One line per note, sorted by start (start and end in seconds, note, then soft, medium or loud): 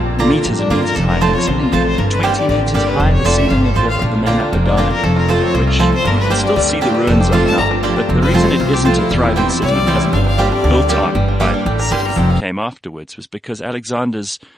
0.00 0.30 A#1 loud
0.00 0.43 A#2 medium
0.19 0.43 D3 medium
0.19 0.29 A#3 medium
0.19 0.44 A#3 medium
0.19 0.44 D4 loud
0.19 0.29 F4 medium
0.19 0.44 F4 loud
0.19 0.29 D5 medium
0.19 0.29 A#5 loud
0.45 0.67 A1 medium
0.45 0.94 F2 medium
0.58 0.72 D4 loud
0.70 0.92 G1 loud
0.70 0.83 D3 medium
0.70 0.80 A#3 medium
0.70 0.83 A#3 loud
0.70 0.84 D4 medium
0.70 0.80 F4 medium
0.70 0.82 F4 medium
0.70 0.82 F4 loud
0.70 0.80 D5 medium
0.70 0.80 A#5 medium
0.83 0.96 D4 soft
0.83 0.95 F4 medium
0.83 0.97 A#4 loud
0.95 1.32 F1 loud
0.95 1.45 F2 medium
0.95 1.08 A4 medium
1.08 1.23 A#4 medium
1.21 1.34 F3 medium
1.21 1.34 A3 loud
1.21 1.31 C4 loud
1.21 1.35 C4 medium
1.21 1.31 F4 loud
1.21 1.33 F4 medium
1.21 1.31 C5 loud
1.21 1.35 C5 medium
1.21 1.31 A5 loud
1.34 1.48 C4 medium
1.34 1.47 F4 medium
1.34 1.48 C#5 loud
1.47 1.69 A#1 loud
1.47 1.96 C3 medium
1.47 1.60 C5 medium
1.60 1.74 F4 medium
1.72 1.94 A1 medium
1.72 1.97 F3 medium
1.72 1.97 A3 medium
1.72 1.82 C4 medium
1.72 1.98 C4 medium
1.72 1.82 F4 medium
1.72 1.98 F4 medium
1.72 1.85 A4 medium
1.72 1.82 C5 loud
1.72 1.82 A5 loud
1.85 2.00 C5 loud
1.98 2.34 G1 loud
1.98 2.47 G2 medium
1.98 2.11 A#4 medium
2.11 2.25 B4 loud
2.23 2.36 G3 loud
2.23 2.32 A#3 medium
2.23 2.36 A#3 loud
2.23 2.36 D4 loud
2.23 2.33 G4 loud
2.23 2.35 G4 loud
2.23 2.36 C5 medium
2.23 2.33 D5 medium
2.23 2.33 G5 loud
2.36 2.49 D4 soft
2.36 2.48 G4 medium
2.36 2.48 D5 loud
2.49 2.71 A1 loud
2.49 2.97 D3 medium
2.49 2.57 D5 medium
2.74 2.96 G1 medium
2.74 2.99 G3 medium
2.74 2.83 A#3 medium
2.74 2.99 A#3 medium
2.74 2.99 D4 medium
2.74 2.84 G4 medium
2.74 3.00 G4 medium
2.74 2.84 D5 medium
2.74 2.89 D5 medium
2.74 2.84 G5 medium
2.87 3.01 B4 loud
3.00 3.18 F1 loud
3.00 3.48 F2 medium
3.00 3.12 C5 medium
3.12 3.26 C#5 loud
3.25 3.47 F1 medium
3.25 3.49 F3 medium
3.25 3.50 A3 loud
3.25 3.34 C4 loud
3.25 3.50 C4 loud
3.25 3.35 F4 loud
3.25 3.50 F4 loud
3.25 3.35 C5 loud
3.25 3.40 D5 medium
3.25 3.35 A5 medium
3.38 3.51 E5 loud
3.50 3.72 G1 medium
3.50 3.75 G2 medium
3.50 3.63 F5 medium
3.64 3.78 A4 medium
3.76 3.98 A1 medium
3.76 4.00 A2 medium
3.76 3.85 C4 medium
3.76 3.85 F4 medium
3.76 3.88 C5 medium
3.76 3.86 C5 loud
3.76 3.86 A5 medium
3.88 4.00 F5 loud
4.02 4.38 A#1 loud
4.02 4.50 A#2 medium
4.02 4.14 D4 medium
4.15 4.39 D4 soft
4.26 4.51 D3 medium
4.26 4.36 A#3 medium
4.26 4.52 A#3 medium
4.26 4.52 D4 loud
4.26 4.36 F4 loud
4.26 4.52 F4 medium
4.26 4.63 G4 medium
4.26 4.36 D5 medium
4.26 4.36 A#5 medium
4.40 4.65 D4 medium
4.53 4.89 F1 medium
4.53 5.01 F2 medium
4.53 4.89 A#3 medium
4.66 4.80 D4 medium
4.66 5.01 D4 medium
4.77 4.90 D3 medium
4.77 4.87 A#3 medium
4.77 4.91 A#3 medium
4.77 4.91 D4 medium
4.77 4.87 F4 medium
4.77 4.90 F4 medium
4.77 4.89 F4 medium
4.77 5.04 G4 medium
4.77 4.87 D5 medium
4.77 4.87 A#5 medium
4.90 5.03 A#3 medium
4.90 5.04 D4 soft
4.90 5.03 F4 medium
4.90 5.05 A#4 loud
5.03 5.40 F1 loud
5.03 5.52 F2 medium
5.03 5.28 A3 medium
5.03 5.16 A4 medium
5.16 5.52 F4 medium
5.16 5.31 A#4 medium
5.28 5.53 F3 medium
5.28 5.53 A3 medium
5.28 5.54 A3 loud
5.28 5.38 C4 medium
5.28 5.54 C4 loud
5.28 5.38 F4 medium
5.28 5.54 F4 loud
5.28 5.38 C5 medium
5.28 5.44 C5 medium
5.28 5.38 A5 medium
5.42 5.77 C4 medium
5.42 5.56 C#5 loud
5.54 5.91 C2 loud
5.54 6.03 C3 medium
5.54 5.78 A3 medium
5.54 5.67 C5 medium
5.67 6.03 F4 medium
5.67 5.81 F4 medium
5.79 5.92 F3 medium
5.79 6.05 A3 medium
5.79 5.92 A3 medium
5.79 5.89 C4 medium
5.79 5.93 C4 medium
5.79 5.89 F4 medium
5.79 5.91 F4 medium
5.79 5.93 A4 medium
5.79 5.89 C5 medium
5.79 5.89 A5 loud
5.92 6.05 C4 medium
5.92 6.06 C4 soft
5.92 6.05 F4 medium
5.92 6.08 C5 loud
6.05 6.41 G1 loud
6.05 6.54 G2 loud
6.05 6.17 D4 medium
6.05 6.19 A#4 loud
6.18 6.43 D4 medium
6.18 6.33 B4 medium
6.30 6.43 G3 medium
6.30 6.40 A#3 medium
6.30 6.43 A#3 loud
6.30 6.44 D4 loud
6.30 6.67 G4 medium
6.30 6.40 G4 loud
6.30 6.42 G4 loud
6.30 6.43 C5 medium
6.30 6.40 D5 loud
6.30 6.40 G5 loud
6.43 6.68 D4 medium
6.43 6.57 D4 medium
6.43 6.56 G4 medium
6.43 6.55 D5 loud
6.56 6.93 D2 medium
6.56 7.05 D3 medium
6.56 6.92 G3 medium
6.56 6.64 D5 medium
6.69 7.05 D4 medium
6.81 6.94 G3 medium
6.81 6.91 A#3 medium
6.81 6.94 A#3 medium
6.81 6.95 D4 medium
6.81 6.91 G4 medium
6.81 7.07 G4 medium
6.81 6.93 G4 medium
6.81 6.91 D5 medium
6.81 6.96 D5 medium
6.81 6.91 G5 loud
6.94 7.07 G3 medium
6.94 7.08 D4 soft
6.94 7.07 G4 medium
6.94 7.09 B4 medium
7.07 7.43 F1 medium
7.07 7.56 F2 loud
7.07 7.43 A3 medium
7.07 7.19 A5 medium
7.19 7.56 G4 medium
7.19 7.33 C5 medium
7.32 7.57 F3 medium
7.32 7.57 A3 loud
7.32 7.42 C4 medium
7.32 7.57 C4 medium
7.32 7.42 F4 medium
7.32 7.58 F4 medium
7.32 7.58 F4 loud
7.32 7.42 C5 loud
7.32 7.45 F5 medium
7.32 7.42 A5 loud
7.45 7.58 A3 medium
7.45 7.57 A5 loud
7.58 7.94 G1 medium
7.58 8.07 G2 medium
7.58 7.94 G3 medium
7.58 7.66 A#5 medium
7.71 7.96 D4 medium
7.83 7.96 F3 medium
7.83 7.92 A#3 medium
7.83 7.96 A#3 medium
7.83 7.97 D4 medium
7.83 7.93 F4 loud
7.83 8.09 G4 medium
7.83 7.95 G4 medium
7.83 7.93 D5 loud
7.83 7.93 G5 medium
7.96 8.09 D4 medium
7.96 8.09 D4 soft
7.96 8.08 G4 medium
8.09 8.45 F1 loud
8.09 8.58 F2 medium
8.09 8.45 C4 medium
8.22 8.58 F4 medium
8.22 8.75 C5 loud
8.34 8.47 F3 medium
8.34 8.47 A3 medium
8.34 8.71 A3 medium
8.34 8.43 C4 medium
8.34 8.47 C4 loud
8.34 8.44 F4 medium
8.34 8.46 F4 loud
8.34 8.44 C5 medium
8.34 8.44 A5 loud
8.47 8.83 C4 medium
8.47 8.60 C4 soft
8.47 8.59 F4 medium
8.60 8.96 C2 medium
8.60 9.08 C3 medium
8.60 8.96 F4 medium
8.73 9.09 G4 medium
8.73 8.85 G4 medium
8.85 9.09 F3 medium
8.85 9.10 A3 medium
8.85 8.94 C4 medium
8.85 9.10 C4 medium
8.85 9.11 C4 medium
8.85 8.95 F4 medium
8.85 9.01 F4 loud
8.85 9.10 F4 loud
8.85 8.95 C5 medium
8.85 8.95 A5 loud
8.98 9.48 E4 medium
8.98 9.11 F4 soft
9.11 9.47 E1 medium
9.11 9.59 E2 medium
9.11 9.75 G3 medium
9.24 9.59 E4 medium
9.36 9.49 E3 medium
9.36 9.49 G3 medium
9.36 9.45 C4 loud
9.36 9.49 C4 loud
9.36 9.46 E4 medium
9.36 9.48 E4 medium
9.36 10.76 G4 medium
9.36 9.46 C5 medium
9.36 9.46 G5 medium
9.49 9.85 C4 medium
9.49 9.62 C4 medium
9.49 9.61 E4 medium
9.62 9.98 C2 medium
9.62 10.10 C3 medium
9.62 9.98 E4 medium
9.62 10.12 D5 loud
9.75 10.38 G3 medium
9.87 10.11 E3 medium
9.87 10.12 G3 loud
9.87 9.96 C4 medium
9.87 10.13 C4 medium
9.87 10.12 C4 medium
9.87 9.97 E4 medium
9.87 10.12 E4 medium
9.87 9.97 C5 medium
9.87 9.97 G5 loud
10.01 10.13 E4 medium
10.13 10.49 G1 medium
10.13 10.61 G2 medium
10.13 10.25 D4 medium
10.13 10.25 F5 medium
10.26 10.51 D4 medium
10.26 10.41 F5 medium
10.38 10.51 G3 medium
10.38 10.74 G3 medium
10.38 10.47 A#3 medium
10.38 10.51 A#3 medium
10.38 10.51 D4 loud
10.38 10.48 G4 loud
10.38 10.50 G4 loud
10.38 10.51 C5 medium
10.38 10.48 D5 medium
10.38 10.48 G5 loud
10.51 10.87 D4 medium
10.51 10.64 D4 soft
10.51 10.63 G4 medium
10.51 11.01 D5 loud
10.64 11.00 D2 medium
10.64 11.12 D3 medium
10.64 11.00 D3 medium
10.77 11.01 G3 medium
10.89 11.13 G3 medium
10.89 10.98 A#3 medium
10.89 11.14 A#3 medium
10.89 11.14 D4 medium
10.89 10.98 G4 medium
10.89 11.26 G4 medium
10.89 11.14 G4 medium
10.89 10.99 D5 medium
10.89 10.99 G5 medium
11.03 11.14 G3 soft
11.15 11.51 G1 medium
11.15 11.63 G2 loud
11.15 11.40 G3 medium
11.28 11.53 D4 soft
11.40 11.64 G3 loud
11.40 11.77 G3 medium
11.40 11.49 A#3 medium
11.40 11.65 A#3 medium
11.40 11.65 D4 loud
11.40 11.49 G4 medium
11.40 11.65 G4 loud
11.40 11.50 D5 loud
11.40 11.50 G5 medium
11.54 11.78 D4 medium
11.66 11.87 A1 medium
11.66 11.90 A2 medium
11.66 12.02 G4 medium
11.79 12.04 D4 medium
11.79 11.93 A#5 loud
11.91 12.13 G1 medium
11.91 12.15 G2 medium
11.91 12.17 G3 medium
11.91 12.00 A#3 medium
11.91 12.01 G4 medium
11.91 12.01 D5 medium
11.91 12.01 G5 medium
11.91 12.07 C6 medium
12.05 12.17 D4 soft
12.05 12.19 A#5 loud
12.16 12.41 F1 medium
12.16 12.41 F2 medium
12.16 12.41 C4 medium
12.16 12.33 G5 medium
12.30 12.41 F4 medium
12.30 12.41 F5 medium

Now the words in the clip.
meters and meters high. I think something 20 meters high, the ceiling of the of the main apadana, which you could still see the ruins of now. But the reason it isn't a thriving city and hasn't been built on by cities that came afterwards was because Alexander's